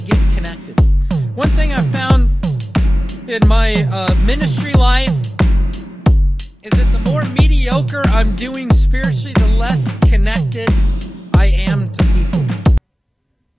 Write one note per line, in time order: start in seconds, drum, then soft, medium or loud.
0.12 kick loud
0.12 snare loud
0.12 open hi-hat medium
0.45 open hi-hat medium
0.78 kick loud
0.78 open hi-hat medium
1.11 floor tom medium
1.11 open hi-hat medium
1.44 kick loud
1.44 snare loud
1.44 open hi-hat medium
1.77 floor tom medium
1.77 open hi-hat medium
1.94 snare soft
2.10 kick loud
2.10 open hi-hat medium
2.43 floor tom medium
2.43 open hi-hat medium
2.60 open hi-hat soft
2.76 kick loud
2.76 snare loud
2.76 open hi-hat medium
3.09 open hi-hat medium
3.42 kick loud
3.42 open hi-hat medium
3.75 floor tom medium
3.75 open hi-hat medium
4.08 kick loud
4.08 snare loud
4.08 open hi-hat medium
4.41 floor tom medium
4.41 open hi-hat medium
4.58 snare soft
4.74 kick loud
4.74 open hi-hat medium
5.07 floor tom medium
5.07 open hi-hat medium
5.24 open hi-hat medium
5.40 kick loud
5.40 snare loud
5.40 open hi-hat medium
5.73 open hi-hat medium
6.06 kick loud
6.06 open hi-hat medium
6.39 open hi-hat medium
6.72 kick loud
6.72 snare loud
6.72 open hi-hat medium
7.06 floor tom medium
7.06 open hi-hat medium
7.22 snare soft
7.38 kick loud
7.38 open hi-hat medium
7.72 floor tom medium
7.72 open hi-hat medium
7.88 open hi-hat soft
8.04 kick loud
8.04 snare loud
8.04 open hi-hat medium
8.38 open hi-hat medium
8.54 open hi-hat soft
8.70 kick loud
8.70 open hi-hat medium
9.04 floor tom medium
9.04 open hi-hat medium
9.36 kick loud
9.36 snare loud
9.36 open hi-hat medium
9.70 floor tom medium
9.70 open hi-hat medium
9.86 snare soft
10.02 kick loud
10.02 open hi-hat medium
10.35 floor tom medium
10.35 open hi-hat medium
10.52 open hi-hat soft
10.68 kick loud
10.68 snare loud
10.68 open hi-hat medium
11.01 open hi-hat medium
11.34 kick loud
11.34 open hi-hat medium
11.67 floor tom medium
11.67 open hi-hat medium
11.99 kick loud
11.99 snare loud
11.99 open hi-hat medium
12.33 floor tom medium
12.33 open hi-hat medium
12.49 snare soft
12.65 kick loud
12.65 open hi-hat medium